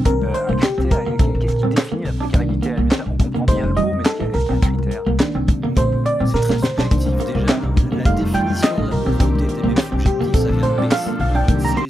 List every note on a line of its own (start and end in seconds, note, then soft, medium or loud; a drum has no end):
0.00 0.58 D#3 medium
0.00 0.59 A#3 soft
0.00 0.59 D4 medium
0.05 0.30 C2 medium
0.05 0.14 C4 medium
0.05 0.32 A#4 loud
0.05 kick loud
0.05 closed hi-hat medium
0.21 high conga medium
0.34 0.61 C5 loud
0.34 muted clean electric guitar stroke soft
0.34 closed hi-hat medium
0.49 0.61 C2 loud
0.49 0.57 A#3 medium
0.49 high conga medium
0.62 0.92 G4 medium
0.62 snare loud
0.62 clap medium
0.62 closed hi-hat medium
0.62 muted conga soft
0.78 0.89 C2 medium
0.78 0.86 C4 medium
0.91 1.15 C3 medium
0.91 1.73 A#4 medium
0.91 muted clean electric guitar stroke soft
0.91 kick loud
0.91 closed hi-hat medium
0.91 high conga medium
1.06 1.14 A#3 medium
1.06 low conga medium
1.19 1.32 A#1 loud
1.19 2.30 D3 medium
1.19 1.29 A3 medium
1.19 2.30 C4 medium
1.19 2.30 A4 soft
1.19 kick loud
1.19 closed hi-hat medium
1.19 low conga medium
1.35 1.46 A#1 loud
1.48 1.72 A#2 loud
1.48 muted clean electric guitar stroke soft
1.48 closed hi-hat medium
1.63 1.71 C4 medium
1.63 high conga medium
1.77 snare loud
1.77 clap medium
1.77 closed hi-hat medium
1.77 muted conga soft
1.92 2.00 A#3 medium
1.92 muted conga soft
1.92 high conga medium
2.05 2.29 B1 medium
2.05 muted clean electric guitar stroke soft
2.05 open hi-hat medium
2.05 low conga medium
2.20 2.28 D4 medium
2.33 2.58 C2 loud
2.33 3.44 D#3 medium
2.33 3.44 A#3 medium
2.33 3.45 D4 medium
2.33 kick loud
2.33 closed hi-hat medium
2.33 muted conga soft
2.49 muted clean electric guitar stroke soft
2.49 high conga medium
2.62 2.71 A#3 medium
2.62 closed hi-hat medium
2.77 2.89 C2 medium
2.77 2.85 A#3 medium
2.77 high conga medium
2.91 3.00 C4 medium
2.91 snare loud
2.91 clap medium
2.91 closed hi-hat medium
3.06 3.18 C2 medium
3.06 muted clean electric guitar stroke soft
3.19 3.44 C3 loud
3.19 kick medium
3.19 closed hi-hat medium
3.19 high conga medium
3.35 3.43 A#3 medium
3.35 low conga medium
3.48 3.61 F1 loud
3.48 4.30 G3 medium
3.48 4.30 A3 soft
3.48 4.30 D#4 medium
3.48 3.78 C5 loud
3.48 kick loud
3.48 closed hi-hat medium
3.48 low conga medium
3.63 3.75 F1 loud
3.77 4.01 F2 loud
3.77 3.86 G3 medium
3.77 4.06 D#5 loud
3.77 closed hi-hat medium
3.93 high conga medium
4.05 4.35 A4 medium
4.05 snare loud
4.05 clap medium
4.05 closed hi-hat medium
4.20 4.32 A1 medium
4.20 4.28 A3 medium
4.20 muted conga soft
4.20 high conga medium
4.34 4.47 C2 medium
4.34 5.16 A#4 medium
4.34 muted clean electric guitar stroke soft
4.34 open hi-hat medium
4.34 low conga medium
4.49 4.61 B1 medium
4.49 4.57 C4 medium
4.62 4.87 C2 loud
4.62 4.71 C4 medium
4.62 kick loud
4.62 closed hi-hat medium
4.79 muted conga soft
4.79 high conga medium
4.91 muted clean electric guitar stroke soft
4.91 closed hi-hat medium
5.06 5.18 C2 medium
5.06 5.14 A#3 medium
5.06 high conga medium
5.19 5.74 D#3 medium
5.19 5.74 A#3 soft
5.19 5.74 D4 medium
5.19 snare loud
5.19 clap medium
5.19 closed hi-hat medium
5.34 5.46 C2 medium
5.34 5.43 C4 medium
5.34 muted conga soft
5.48 5.73 C3 medium
5.48 muted clean electric guitar stroke soft
5.48 kick loud
5.48 closed hi-hat medium
5.48 high conga medium
5.63 5.71 A#3 medium
5.63 low conga medium
5.76 5.90 A#1 medium
5.76 6.58 D3 medium
5.76 5.86 A3 medium
5.76 6.59 A3 soft
5.76 6.59 C4 medium
5.76 6.07 C5 medium
5.76 kick loud
5.76 closed hi-hat medium
5.76 muted conga soft
5.76 low conga medium
5.92 6.03 A#2 medium
6.06 6.35 D5 loud
6.06 muted clean electric guitar stroke soft
6.06 closed hi-hat medium
6.20 6.32 A#2 loud
6.20 6.28 C4 medium
6.20 high conga medium
6.34 6.47 A#2 medium
6.34 6.63 A#4 medium
6.34 snare medium
6.49 6.60 A#1 medium
6.49 6.57 A#3 medium
6.49 snare medium
6.49 muted conga soft
6.49 high conga medium
6.62 7.44 C5 medium
6.62 muted clean electric guitar stroke soft
6.62 snare medium
6.62 low conga medium
6.78 6.89 B1 medium
6.78 6.86 D4 medium
6.78 snare loud
6.91 7.15 C2 loud
6.91 8.04 C3 medium
6.91 8.04 D#3 medium
6.91 8.01 D#3 medium
6.91 8.89 G3 medium
6.91 8.04 A#3 medium
6.91 8.01 A#3 medium
6.91 8.02 D4 medium
6.91 kick loud
6.91 closed hi-hat medium
6.91 muted conga soft
7.06 muted clean electric guitar stroke soft
7.06 high conga medium
7.20 7.29 A#3 medium
7.20 closed hi-hat medium
7.35 7.46 C2 medium
7.35 7.43 A#3 medium
7.35 high conga medium
7.48 7.57 C4 medium
7.48 snare loud
7.48 clap medium
7.48 closed hi-hat medium
7.63 7.79 C2 medium
7.63 muted clean electric guitar stroke soft
7.63 muted conga soft
7.76 8.01 C3 loud
7.76 kick loud
7.76 closed hi-hat medium
7.76 high conga medium
7.92 8.00 A#3 medium
7.92 low conga medium
8.05 8.18 F1 loud
8.05 10.32 D#3 medium
8.05 8.87 G3 medium
8.05 8.87 A3 medium
8.05 8.90 A3 medium
8.05 8.88 D#4 medium
8.05 8.90 F4 medium
8.05 8.18 F5 loud
8.05 kick loud
8.05 closed hi-hat medium
8.05 low conga medium
8.20 8.32 F1 loud
8.20 muted conga soft
8.34 8.58 F2 medium
8.34 8.43 G3 medium
8.34 8.64 G5 loud
8.34 closed hi-hat medium
8.50 high conga medium
8.63 8.92 D#5 loud
8.63 snare loud
8.63 clap loud
8.63 closed hi-hat medium
8.78 8.89 A1 medium
8.78 8.86 A3 medium
8.78 muted conga soft
8.78 high conga medium
8.90 9.04 C2 loud
8.90 11.85 A#2 medium
8.90 10.32 C4 medium
8.90 10.32 G4 medium
8.90 9.73 A#4 medium
8.90 muted clean electric guitar stroke soft
8.90 open hi-hat medium
8.90 low conga medium
9.06 9.18 B1 medium
9.06 9.14 C4 medium
9.20 9.44 C2 loud
9.20 10.01 D#3 medium
9.20 10.02 A#3 soft
9.20 9.29 C4 medium
9.20 10.02 D4 medium
9.20 kick loud
9.20 closed hi-hat medium
9.35 muted conga soft
9.35 high conga medium
9.49 muted clean electric guitar stroke soft
9.49 closed hi-hat medium
9.63 9.75 C2 loud
9.63 9.71 A#3 medium
9.63 high conga medium
9.77 snare loud
9.77 clap medium
9.77 closed hi-hat medium
9.77 muted conga soft
9.92 10.04 C2 medium
9.92 10.00 C4 medium
10.05 10.30 C3 loud
10.05 10.35 G4 medium
10.05 muted clean electric guitar stroke soft
10.05 kick medium
10.05 closed hi-hat medium
10.05 high conga medium
10.21 10.28 A#3 medium
10.21 low conga medium
10.34 10.47 A#1 medium
10.34 10.72 D3 medium
10.34 11.47 F3 medium
10.34 10.43 A3 medium
10.34 10.73 A3 medium
10.34 10.73 C4 medium
10.34 11.47 D4 medium
10.34 11.47 A4 medium
10.34 10.64 A4 medium
10.34 kick loud
10.34 closed hi-hat medium
10.34 low conga medium
10.49 10.60 A#1 loud
10.63 10.87 A#2 loud
10.63 10.78 C5 medium
10.63 muted clean electric guitar stroke soft
10.63 closed hi-hat medium
10.78 10.86 C4 medium
10.78 10.84 D5 medium
10.78 high conga medium
10.91 11.18 F5 loud
10.91 snare loud
10.91 clap loud
10.91 closed hi-hat medium
11.06 11.14 A#3 medium
11.06 muted conga soft
11.06 high conga medium
11.20 11.44 B1 medium
11.20 11.36 F5 medium
11.20 muted clean electric guitar stroke soft
11.20 open hi-hat medium
11.20 low conga medium
11.35 11.43 D4 medium
11.35 11.65 G5 medium
11.48 11.73 C2 loud
11.48 11.85 D#3 medium
11.48 11.85 A#3 medium
11.48 11.85 C4 medium
11.48 11.85 D4 medium
11.48 11.85 G4 medium
11.48 kick loud
11.48 closed hi-hat medium
11.48 muted conga soft
11.64 11.77 A#5 loud
11.64 muted clean electric guitar stroke soft
11.64 high conga medium
11.77 11.85 A#3 medium
11.77 11.85 C6 loud
11.77 closed hi-hat medium